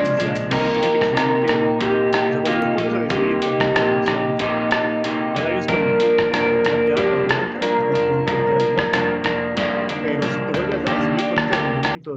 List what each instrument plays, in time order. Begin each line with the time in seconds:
Already playing: clean electric guitar A#2 F3 G#3 D4, electric slide guitar D5
0.05 shaker
0.17 fingered electric bass A#1, clean electric guitar F3 G#3 D4, closed hi-hat, shaker
0.35 shaker
0.50 fingered electric bass C2, clean electric guitar C3 A#3 D#4 G4, electric slide guitar A#4, kick, closed hi-hat, crash
0.82 clean electric guitar A#3 D#4 G4, closed hi-hat
1.01 fingered electric bass C2, kick, cross-stick
1.13 clean electric guitar C3 A#3 D#4 G4, fingered electric bass C3
1.17 electric slide guitar A#4, cross-stick, closed hi-hat
1.47 fingered electric bass A#2, clean electric guitar A#3 D#4 G4, cross-stick, closed hi-hat
1.79 clean electric guitar C3 A#3 D#4 G4, electric slide guitar G4, kick, closed hi-hat
2.13 clean electric guitar A#3 D#4 G4, electric slide guitar G4, cross-stick, closed hi-hat
2.45 clean electric guitar C3 A#3 D#4 G4, electric slide guitar F4, closed hi-hat
2.77 fingered electric bass A#1, clean electric guitar A#3 D#4 G4, closed hi-hat
3.09 fingered electric bass C2, clean electric guitar C3 A#3 D#4 G4, electric slide guitar G4, kick, closed hi-hat
3.42 clean electric guitar A#3 D#4 G4, closed hi-hat
3.60 fingered electric bass C2, kick, cross-stick
3.75 fingered electric bass A#1, clean electric guitar C3 A#3 D#4 G4, cross-stick, closed hi-hat
4.06 fingered electric bass A#1, clean electric guitar A#3 D#4 G4, cross-stick, closed hi-hat
4.39 clean electric guitar C3 A#3 D#4 G4, kick, closed hi-hat
4.71 clean electric guitar A#3 D#4 G4, cross-stick, closed hi-hat
5.03 clean electric guitar C3 A#3 D#4 G4, closed hi-hat
5.35 fingered electric bass F1, clean electric guitar A#3 D#4 G4, closed hi-hat
5.68 fingered electric bass G1, clean electric guitar G2 F3 A#3 D4, electric slide guitar A#4, kick, closed hi-hat
6.00 clean electric guitar F3 A#3 D4, closed hi-hat
6.18 fingered electric bass G1, kick, cross-stick
6.32 fingered electric bass F1, clean electric guitar G2 F3 A#3 D4, electric slide guitar A#4, cross-stick, closed hi-hat
6.65 fingered electric bass F1, clean electric guitar F3 D4, cross-stick, closed hi-hat
6.96 clean electric guitar G2 F3 A#3 D4, electric slide guitar G4, kick, closed hi-hat
7.28 clean electric guitar F3 A#3 D4, electric slide guitar G#4, cross-stick, closed hi-hat
7.60 clean electric guitar G2 F3 A#3 D4, electric slide guitar A#4, closed hi-hat
7.93 fingered electric bass F1, clean electric guitar F3 A#3 D4, closed hi-hat
8.27 fingered electric bass G1, clean electric guitar G2 F3 A#3 D4, electric slide guitar A#4, kick, closed hi-hat
8.59 clean electric guitar F3 A#3 D4, closed hi-hat
8.78 fingered electric bass G1, kick, cross-stick
8.92 fingered electric bass F1, clean electric guitar G2 F3 A#3 D4, cross-stick, closed hi-hat
9.24 fingered electric bass F1, clean electric guitar F3 A#3 D4, kick, cross-stick, closed hi-hat
9.56 clean electric guitar G2 F3 A#3 D4, kick, snare, closed hi-hat
9.89 clean electric guitar F3 A#3 D4, closed hi-hat, high tom
10.08 high tom
10.21 clean electric guitar G2 F3 A#3 D4, closed hi-hat, mid tom
10.54 fingered electric bass D2, clean electric guitar F3 A#3 D4, closed hi-hat, floor tom
10.72 floor tom
10.86 fingered electric bass D#2, clean electric guitar D#3 A#3 D4 G4, kick, closed hi-hat
11.19 clean electric guitar A#3 D4 G4, closed hi-hat
11.37 fingered electric bass D#2, kick, cross-stick
11.51 fingered electric bass D2, clean electric guitar A#3 D4 G4, cross-stick, closed hi-hat
11.83 fingered electric bass D2, clean electric guitar A#3 D4 G4, cross-stick, closed hi-hat